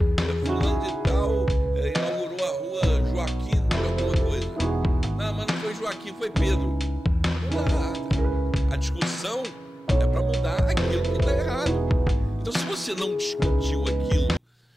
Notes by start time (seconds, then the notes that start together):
Already playing: C#3 C#4 D#4 E4 G#4 B4
0.00 E2, kick
0.18 snare, closed hi-hat
0.42 C#3 C#4 D#4, closed hi-hat
0.47 E4 F#4
0.61 C#3 C#4 D#4, kick, closed hi-hat
0.66 E4 G#4
0.89 closed hi-hat
1.05 C#2 C#3 C#4 E4 B4, kick, closed hi-hat
1.10 G#4 B4
1.48 C#2, kick, closed hi-hat
1.95 D#5, snare, closed hi-hat
2.39 C#5, closed hi-hat
2.81 B1 B2 B3 D#4, kick, closed hi-hat
2.86 A4 C#5
3.27 closed hi-hat
3.53 A1, kick
3.70 F1 F3 C4 E4, snare, closed hi-hat
3.75 G4 A4
3.96 F3 C4 E4, closed hi-hat
4.01 G4 A4
4.13 F3 C4 E4, kick, closed hi-hat
4.19 G4 A4
4.42 closed hi-hat
4.56 E1 E3 B3 D#4, closed hi-hat
4.61 F#4 G#4
4.85 kick
5.03 G#1, closed hi-hat
5.48 snare, closed hi-hat
5.92 closed hi-hat
6.34 C#2 C#3 C#4 D#4, kick, closed hi-hat
6.39 E4 B4
6.81 closed hi-hat
7.06 E2, kick
7.24 snare, closed hi-hat
7.48 C#3 C#4 D#4, closed hi-hat
7.53 E4 B4
7.66 C#3 C#4 D#4, kick, closed hi-hat
7.72 E4 B4
7.95 closed hi-hat
8.11 C#2 C#3 C#4 E4, kick, closed hi-hat
8.16 G#4 A#4
8.24 B4
8.54 C#2, kick, closed hi-hat
9.01 snare, closed hi-hat
9.45 closed hi-hat
9.88 B1 B2 B3 D#4 C#5, kick, closed hi-hat
9.93 A4 C#5
10.34 closed hi-hat
10.59 A1, kick
10.74 F1 F3 C4 E4, snare, closed hi-hat
10.79 G4 A4 B4
11.01 F3 C4 E4, closed hi-hat
11.07 G4 A4
11.18 F3 C4 E4, kick
11.22 G4 A4, closed hi-hat
11.63 E1 E3 B3 D#4, closed hi-hat
11.68 F#4 G#4
11.91 kick
12.07 G#1, kick, closed hi-hat
12.55 snare, closed hi-hat
12.98 G#4, closed hi-hat
13.38 C#3 E3 G#3 B3 C#4 D#4 D#5, kick
13.42 C#2 E4 B4, closed hi-hat
13.86 B4, closed hi-hat
14.11 E2, kick
14.30 snare, closed hi-hat